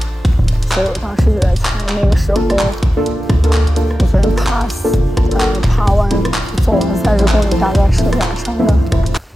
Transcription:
Already playing: A1 D4 F4 A4 C5
0.01 closed hi-hat
0.25 kick, closed hi-hat
0.39 D1
0.48 closed hi-hat
0.63 closed hi-hat
0.72 clap
0.86 closed hi-hat
0.95 D2, closed hi-hat
1.19 C2, closed hi-hat
1.42 D1, kick, closed hi-hat
1.56 closed hi-hat
1.65 clap
1.80 F1, closed hi-hat
1.89 D1, clap, closed hi-hat
2.03 A1
2.12 G1, kick, closed hi-hat
2.36 A#3 D4 F4 A4, closed hi-hat
2.50 cross-stick, closed hi-hat
2.59 clap
2.71 G4, closed hi-hat
2.83 G2, kick, closed hi-hat
2.97 A#3 D4 F4 A4
3.06 closed hi-hat
3.29 D2, kick, cross-stick, closed hi-hat
3.39 A#3
3.44 A#3 D4 F4 A4, closed hi-hat
3.53 clap
3.67 closed hi-hat
3.76 A#3 D4 F4 A4, closed hi-hat
3.91 cross-stick
4.00 kick, closed hi-hat
4.14 G1
4.23 A#3 D4 F4 A4, closed hi-hat
4.38 cross-stick, closed hi-hat
4.47 clap
4.61 closed hi-hat
4.70 G2, closed hi-hat
4.84 A#3 D4 F4 A4
4.94 F1, closed hi-hat
5.17 G1 A#3 D4 F4 A4, kick, cross-stick, closed hi-hat
5.31 A#3 D4 F4 A4, closed hi-hat
5.41 clap
5.55 closed hi-hat
5.64 D1, clap, closed hi-hat
5.78 cross-stick
5.87 D1, kick, closed hi-hat
6.10 F3 A3 C4 E4 A4 C5, closed hi-hat
6.25 cross-stick, closed hi-hat
6.34 clap
6.49 closed hi-hat
6.58 D2, kick, closed hi-hat
6.72 F3 A3 C4 E4
6.81 closed hi-hat
7.05 A1, kick, cross-stick, closed hi-hat
7.19 F3 A3 C4 E4, closed hi-hat
7.28 clap
7.42 closed hi-hat
7.51 F3 A3 C4 E4, closed hi-hat
7.66 cross-stick
7.75 kick, closed hi-hat
7.89 D1
7.98 F3 A3 C4 E4, closed hi-hat
8.13 cross-stick, closed hi-hat
8.22 clap
8.36 closed hi-hat
8.45 D2, closed hi-hat
8.59 F3 A3 C4 E4
8.69 C2, closed hi-hat
8.92 D1 F3 A3 C4 E4, kick, cross-stick, closed hi-hat
9.06 closed hi-hat

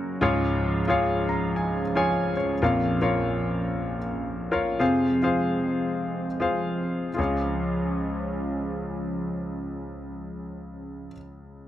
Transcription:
Already playing: F#2 C#3 F#3 A#3 C#4 F#4 A#4 C#5 F#5
0.20 C#2 G#2 F3 G#3 F4 G#4 C#5 F5
0.88 F4 G#4 C#5 F5
1.29 A#5
1.56 G#5
1.95 F4 G#4 C#5 G#5
2.10 F5
2.37 C#5
2.62 A#1 F2 A#3 F4 A#4 C#5 F5
3.02 F4 A#4 C#5 F5
4.51 F4 A#4 C#5 F5
4.79 F2 C3 F3 G#3 C4 F4 G#4 C5 F5
5.22 F4 G#4 C5 F5
6.40 F4 G#4 C5 F5
7.14 F3 C#4 F4 G#4
7.18 C#2 G#3 C#5 F5

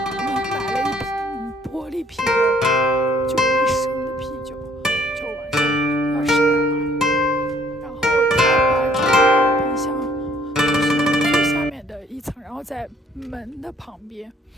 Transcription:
Already playing: G3 A#4 C5
0.06 G4
0.11 G4
0.19 G4
0.27 G4
0.36 G4
0.44 G4
0.51 G4
0.60 G4
0.68 G4
0.75 G4
0.85 G4
0.92 G4
2.19 C5
2.26 A#4
2.62 C3 C5
3.38 C5
4.85 D5
5.53 D3
5.57 D5
6.28 A#4
7.01 C5
8.03 A#4
8.31 D5
8.38 C3 C5
8.94 C4
8.98 D4 F4
9.06 G4 A#4
9.13 C5
10.56 D3 D5
10.68 D5
10.74 D5
10.82 D5
10.90 D5
10.99 D5
11.06 D5
11.13 D5
11.21 D5 F5
11.34 D5

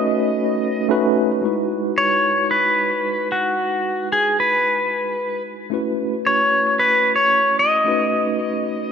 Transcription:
Already playing: A3 C#4 D#4 F#4 B4 D#5
0.89 A3 C#4 D#4 F#4 B4
1.41 G#3 D#4 E4 F#4 B4
1.98 C#5
2.51 B4
3.32 F#4
4.12 G#4
4.40 B4
5.70 A3 C#4 E4 F#4 B4
6.26 C#5
6.79 B4
7.16 C#5
7.59 D#5
7.84 A3 C#4 D#4 F#4 B4

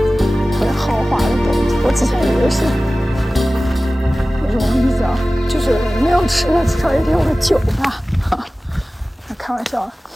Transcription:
Already playing: F#1 A#2 A3 A#3 D4 F4 A4 C5 D5
0.18 G1 G2 G3 A#3 D4 F4 G4 A#4 D5, tambourine
0.52 tambourine
1.19 E1 G3 A#3 D4 F4 A#4, tambourine
1.53 tambourine
1.88 G#1
2.21 A1 A2 G3 C4 G4 C5 E5 A5, tambourine
2.59 tambourine
3.34 C2 C3 G3 A#3 C4 G4 E5 A#5, tambourine
3.75 tambourine
4.17 E1
4.58 F1 F2 A3 C4 F4 C5 E5, tambourine
4.62 F4

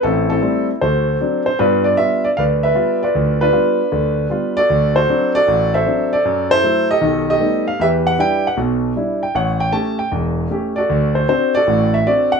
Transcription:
0.03 A1 C4 E4 A4
0.30 C4 E4 A4
0.42 G3 A3 C4
0.81 D2 F#4 A4 C5
1.21 F#3 C4 D4
1.46 C5
1.59 G2 B3 D4 F4 B4
1.84 D5
1.97 G3 B3 F4 E5
2.24 D5
2.37 D2 B4 D5 F5
2.63 B4 E5
2.75 G3 B3 F4
3.03 F4 B4 D5
3.15 D2
3.41 D4 F4 B4
3.52 G3 B3 F4
3.92 D2 D3
4.30 G3 B3 F4
4.57 F#4 A4 D5
4.70 D2
4.96 F#4 A4 C5
5.08 F#3 C4 D4
5.35 F#4 A4 D5
5.48 A1
5.74 A4 C5 E5
5.86 F#3 C4 D4
6.13 A4 D5
6.25 F#2
6.51 E4 A4 C5
6.63 F#3 A3 E4
6.91 G4 A4 D#5
7.01 B1 D#3
7.30 G4 A4 D#5
7.40 G3 A3 B3 D#4
7.68 F5
7.79 E2 G4 B4 E5
8.07 F#5
8.18 G3 D4 E4 G5
8.47 F#5
8.57 B1 B2
8.96 G3 D4 E4
9.23 G5
9.35 A1 C#5 F#5
9.60 G5
9.72 A3 C#4 G4 A5
9.99 G5
10.11 E1 E2
10.51 A3 C#4 G4
10.76 F#4 A4 D5
10.90 D2
11.15 C5
11.28 C4 D4 F#4 C5
11.55 F#4 A4 D5
11.67 A1 A2
11.94 E5
12.07 C4 D4 F#4 D5
12.32 F#5

